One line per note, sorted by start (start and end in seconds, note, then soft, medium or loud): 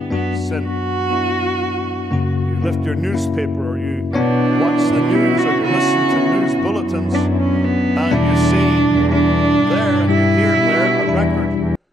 0.00 0.12 B3 medium
0.00 0.11 D4 medium
0.00 0.14 E4 medium
0.00 0.14 G4 medium
0.10 2.08 F#2 soft
0.10 2.08 F#3 soft
0.10 1.06 B3 medium
0.10 0.33 B3 medium
0.10 1.07 D4 medium
0.10 1.07 F#4 medium
0.63 2.59 F#4 medium
1.10 2.07 B3 medium
1.10 2.07 D4 soft
1.10 2.08 E4 medium
2.11 4.10 F#2 medium
2.11 4.10 C#3 medium
2.11 2.60 A#3 medium
2.11 2.60 C#4 medium
2.11 2.61 F#4 medium
2.61 3.10 A#3 medium
2.61 3.11 C#4 medium
2.61 3.12 E4 medium
3.13 4.09 A#3 medium
3.13 4.09 C#4 medium
3.13 4.10 E4 medium
4.13 4.85 B2 medium
4.13 7.58 E3 medium
4.13 5.09 B3 medium
4.13 5.15 D4 medium
4.13 5.10 D4 medium
4.13 7.58 E4 loud
4.13 5.09 C#5 medium
4.89 5.60 B2 medium
5.13 6.09 B3 medium
5.13 6.09 C#4 medium
5.13 5.40 E4 medium
5.13 6.10 F#4 medium
5.38 5.63 F#4 loud
5.64 6.60 C#3 medium
5.64 6.59 F#4 loud
6.12 7.07 B3 medium
6.12 7.08 C#4 medium
6.12 7.08 E4 medium
6.64 8.08 F#2 medium
7.12 8.07 B3 medium
7.12 8.07 C#4 medium
7.12 8.08 D4 medium
7.12 7.25 D4 medium
7.40 7.66 C#4 medium
7.64 8.15 B3 medium
8.11 8.82 E2 loud
8.11 9.56 B2 medium
8.11 10.06 D3 medium
8.11 9.05 G3 medium
8.11 9.06 D4 medium
8.11 10.06 D4 medium
8.11 9.12 D4 loud
8.11 9.06 E4 medium
8.87 9.57 E2 loud
9.09 10.04 G3 medium
9.09 10.05 D4 medium
9.09 10.06 D4 loud
9.09 10.05 E4 medium
9.60 10.55 G2 medium
10.09 11.03 G3 medium
10.09 11.03 D4 medium
10.09 11.54 E4 loud
10.09 11.04 G4 medium
10.59 11.05 B2 medium
10.59 11.56 G3 medium
10.59 11.56 G4 medium
11.07 11.54 E2 medium
11.07 11.76 G3 medium
11.07 11.76 D4 medium
11.07 11.76 E4 medium
11.58 11.76 E2 medium